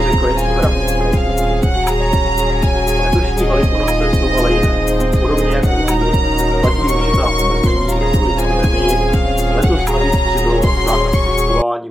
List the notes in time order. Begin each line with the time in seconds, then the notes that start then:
Already playing: D#1 F3 C#4 D#4 F4 A#4 A#5
0.00 G#4 C5
0.12 C4 G#4, kick, shaker
0.24 C#4
0.37 F4 G#5, shaker
0.50 G#4
0.63 C4, kick, shaker
0.75 C#4
0.88 F4, shaker
1.00 G#4
1.13 C4 F5, kick, shaker
1.26 C#4
1.37 F4, shaker
1.50 G#4
1.62 D#1 F#3 C#4 F#5, kick, shaker
1.76 F#4
1.87 G#4 A#5, low woodblock, shaker
2.00 C#5
2.13 C#4, kick, shaker
2.25 F#4
2.38 G#4, shaker
2.50 C#5
2.62 C#4 G#5, kick, shaker
2.75 F#4
2.87 G#4, shaker
2.99 C#5
3.12 C#4, kick, shaker
3.24 F#4
3.37 G#4 D#5, shaker
3.50 C#5
3.62 D#1 F3 C4, kick, shaker
3.75 D#4
3.88 F4, low woodblock, shaker
4.00 G#4 C5
4.06 D#4
4.13 C4, kick, shaker
4.25 D#4
4.37 F4, shaker
4.50 G#4
4.62 C4, kick, shaker
4.75 D#4
4.87 C5, shaker
5.00 C4, shaker
5.13 G#4 D#5, kick, shaker
5.25 G#4
5.38 G#4, shaker
5.51 G#4, shaker
5.63 D#1 F#3 C#4 F#5, kick, shaker
5.76 D#4
5.88 F#4 A#5, low woodblock, shaker
6.01 A#4
6.13 C#4, kick, shaker
6.22 C#5
6.26 D#4
6.33 A#4
6.38 F#4, shaker
6.51 A#4
6.64 C#4 C6, kick, shaker
6.76 D#4
6.88 F#4 C#6, shaker
7.01 A#4
7.13 C#4, kick, shaker
7.26 D#4
7.38 F#4, shaker
7.51 A#4
7.64 D#1 F3 C4 C6, kick, shaker
7.76 C#4
7.88 F4 G#4 A#5, shaker
7.92 C5
8.01 G#4
8.13 C4, kick, shaker
8.26 C#4
8.38 F4 G#5, shaker
8.50 G#4
8.63 C4, kick, shaker
8.75 C#4
8.88 F4, shaker
9.00 G#4
9.13 C4 F5, kick, shaker
9.25 C#4
9.38 F4, shaker
9.51 G#4
9.62 D#1 F#3 C#4 F#5, kick, shaker
9.76 F#4
9.87 G#4 A#5, low woodblock, shaker
10.01 C#5
10.13 C#4, kick, shaker
10.25 F#4
10.37 G#4, shaker
10.51 C#5
10.62 C#4 C6, kick, shaker
10.76 F#4
10.88 G#4, shaker
11.01 C#5
11.13 C#4 C#6, kick, shaker
11.25 F#4
11.38 G#4, shaker
11.50 C#5